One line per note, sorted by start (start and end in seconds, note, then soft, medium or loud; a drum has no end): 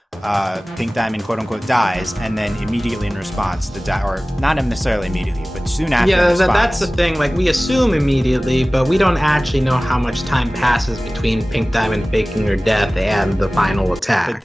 0.13 0.19 F2 medium
0.13 3.52 F3 medium
0.13 3.52 C4 medium
0.13 14.00 F4 medium
0.13 kick loud
0.13 closed hi-hat medium
0.24 0.27 G#3 medium
0.24 14.00 D#5 medium
0.24 closed hi-hat medium
0.32 0.38 G#2 loud
0.32 14.00 G#5 medium
0.32 open hi-hat loud
0.45 14.00 A#4 medium
0.45 closed hi-hat medium
0.55 0.59 F3 loud
0.55 kick loud
0.55 closed hi-hat medium
0.67 0.75 F3 loud
0.67 closed hi-hat medium
0.77 0.80 F2 medium
0.77 open hi-hat loud
0.88 0.91 G#2 medium
0.88 closed hi-hat medium
0.98 1.04 F1 loud
0.98 kick loud
0.98 closed hi-hat medium
1.09 closed hi-hat medium
1.19 1.25 G2 medium
1.19 kick medium
1.19 open hi-hat loud
1.25 closed hi-hat medium
1.31 closed hi-hat medium
1.40 1.47 F2 medium
1.40 kick loud
1.40 closed hi-hat medium
1.52 1.55 G#3 medium
1.52 closed hi-hat medium
1.62 1.65 G#2 loud
1.62 open hi-hat loud
1.73 closed hi-hat medium
1.83 1.87 F3 loud
1.83 kick loud
1.83 closed hi-hat medium
1.94 2.02 F1 medium
1.94 2.03 F3 loud
1.94 closed hi-hat medium
2.04 2.08 F2 medium
2.04 open hi-hat loud
2.16 2.23 F1 medium
2.16 2.19 G#2 medium
2.16 closed hi-hat medium
2.26 2.32 F1 loud
2.26 kick loud
2.26 closed hi-hat medium
2.37 closed hi-hat medium
2.47 2.55 F1 loud
2.47 2.53 G2 medium
2.47 open hi-hat loud
2.58 2.66 F1 medium
2.58 closed hi-hat medium
2.68 2.74 F2 medium
2.68 kick loud
2.68 closed hi-hat medium
2.79 2.87 G#1 medium
2.79 2.83 G#3 medium
2.79 closed hi-hat medium
2.89 2.93 G#2 loud
2.89 open hi-hat loud
2.95 closed hi-hat medium
3.01 3.08 G#1 medium
3.01 closed hi-hat medium
3.11 3.14 F3 loud
3.11 kick loud
3.11 closed hi-hat medium
3.22 3.30 F3 loud
3.22 closed hi-hat medium
3.32 3.40 F1 medium
3.32 3.36 F2 medium
3.32 open hi-hat loud
3.43 3.51 F1 medium
3.43 3.47 G#2 medium
3.43 closed hi-hat medium
3.53 14.00 F3 medium
3.53 14.00 C4 medium
3.53 kick loud
3.53 closed hi-hat medium
3.53 crash medium
3.64 3.72 F1 medium
3.64 closed hi-hat medium
3.74 open hi-hat loud
3.86 3.93 F1 medium
3.86 closed hi-hat medium
3.96 kick loud
3.96 closed hi-hat medium
4.07 closed hi-hat medium
4.17 4.25 F1 medium
4.17 open hi-hat loud
4.28 4.36 F1 medium
4.28 closed hi-hat medium
4.38 kick loud
4.38 closed hi-hat medium
4.49 4.57 F1 medium
4.49 closed hi-hat medium
4.60 kick medium
4.60 open hi-hat loud
4.60 mid tom medium
4.71 4.78 C2 medium
4.71 closed hi-hat medium
4.81 kick loud
4.81 closed hi-hat medium
4.92 closed hi-hat medium
5.02 5.11 F1 loud
5.02 open hi-hat loud
5.02 mid tom medium
5.13 5.21 F1 medium
5.13 closed hi-hat medium
5.13 mid tom medium
5.23 kick loud
5.23 closed hi-hat medium
5.35 5.42 F1 medium
5.35 closed hi-hat medium
5.45 open hi-hat loud
5.56 5.63 F1 medium
5.56 closed hi-hat medium
5.66 kick loud
5.66 closed hi-hat medium
5.77 closed hi-hat medium
5.87 5.96 F1 medium
5.87 open hi-hat loud
5.98 6.06 F1 medium
5.98 closed hi-hat medium
6.09 kick loud
6.09 closed hi-hat medium
6.20 6.27 G#1 medium
6.20 closed hi-hat medium
6.30 open hi-hat loud
6.30 mid tom medium
6.41 6.49 G#1 medium
6.41 closed hi-hat medium
6.51 kick loud
6.51 closed hi-hat medium
6.62 closed hi-hat medium
6.72 6.81 F1 medium
6.72 open hi-hat loud
6.72 mid tom medium
6.84 6.91 F1 medium
6.84 closed hi-hat medium
6.84 mid tom medium
6.94 kick loud
6.94 closed hi-hat medium
7.05 7.12 F1 medium
7.05 closed hi-hat medium
7.15 open hi-hat loud
7.26 7.34 F1 medium
7.26 closed hi-hat medium
7.36 kick loud
7.36 closed hi-hat medium
7.48 closed hi-hat medium
7.57 7.66 F1 medium
7.57 open hi-hat loud
7.69 7.76 F1 medium
7.69 closed hi-hat medium
7.79 kick loud
7.79 closed hi-hat medium
7.90 7.98 F1 medium
7.90 closed hi-hat medium
8.00 kick medium
8.00 open hi-hat loud
8.00 mid tom medium
8.11 8.19 C2 medium
8.11 closed hi-hat medium
8.21 kick loud
8.21 closed hi-hat medium
8.33 closed hi-hat medium
8.43 8.51 F1 medium
8.43 open hi-hat loud
8.43 mid tom medium
8.54 8.61 F1 medium
8.54 closed hi-hat medium
8.54 mid tom medium
8.64 kick loud
8.64 closed hi-hat medium
8.75 8.83 F1 medium
8.75 closed hi-hat medium
8.85 open hi-hat loud
8.96 9.04 F1 medium
8.96 closed hi-hat medium
9.06 kick loud
9.06 closed hi-hat medium
9.18 closed hi-hat medium
9.28 9.36 F1 medium
9.28 open hi-hat loud
9.39 9.47 F1 medium
9.39 closed hi-hat medium
9.49 kick loud
9.49 closed hi-hat medium
9.60 9.68 G#1 medium
9.60 closed hi-hat medium
9.70 open hi-hat loud
9.70 mid tom medium
9.81 9.89 G#1 medium
9.81 closed hi-hat medium
9.92 kick loud
9.92 closed hi-hat medium
10.03 closed hi-hat medium
10.13 10.21 F1 loud
10.13 open hi-hat loud
10.13 mid tom medium
10.24 10.32 F1 medium
10.24 closed hi-hat medium
10.24 mid tom medium
10.34 kick loud
10.34 closed hi-hat medium
10.45 10.53 F1 medium
10.45 closed hi-hat medium
10.56 open hi-hat loud
10.66 10.74 F1 medium
10.66 closed hi-hat medium
10.77 kick loud
10.77 closed hi-hat medium
10.88 closed hi-hat medium
10.98 11.06 F1 loud
10.98 open hi-hat loud
11.09 11.17 F1 medium
11.09 closed hi-hat medium
11.19 kick loud
11.19 closed hi-hat medium
11.30 11.38 F1 medium
11.30 closed hi-hat medium
11.40 kick medium
11.40 open hi-hat loud
11.40 mid tom medium
11.52 11.59 C2 medium
11.52 closed hi-hat medium
11.62 kick loud
11.62 closed hi-hat medium
11.73 closed hi-hat medium
11.83 11.91 F1 medium
11.83 open hi-hat loud
11.83 mid tom medium
11.94 12.02 F1 medium
11.94 closed hi-hat medium
11.94 mid tom medium
12.04 kick loud
12.04 closed hi-hat medium
12.15 12.23 F1 medium
12.15 closed hi-hat medium
12.26 open hi-hat loud
12.37 12.44 F1 medium
12.37 closed hi-hat medium
12.47 kick loud
12.47 closed hi-hat medium
12.58 closed hi-hat medium
12.68 12.77 F1 medium
12.68 open hi-hat loud
12.79 12.87 F1 medium
12.79 closed hi-hat medium
12.89 kick loud
12.89 closed hi-hat medium
13.01 13.08 G#1 medium
13.01 closed hi-hat medium
13.11 open hi-hat loud
13.11 mid tom medium
13.22 13.29 G#1 medium
13.22 closed hi-hat medium
13.32 kick loud
13.32 closed hi-hat medium
13.43 closed hi-hat medium
13.53 13.62 F1 medium
13.53 open hi-hat loud
13.53 mid tom medium
13.64 13.72 F1 medium
13.64 closed hi-hat medium
13.64 mid tom medium
13.74 kick loud
13.74 closed hi-hat medium
13.86 13.93 F1 medium
13.86 closed hi-hat medium
13.96 open hi-hat loud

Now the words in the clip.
uh, Pink Diamond quote unquote dies, and then immediately in response the di- or not necessarily immediately, but soon after. yeah, response, that's the thing. Like we assume immediately, but we don't actually know how much time passes between Pink Diamond faking her death and the final attack.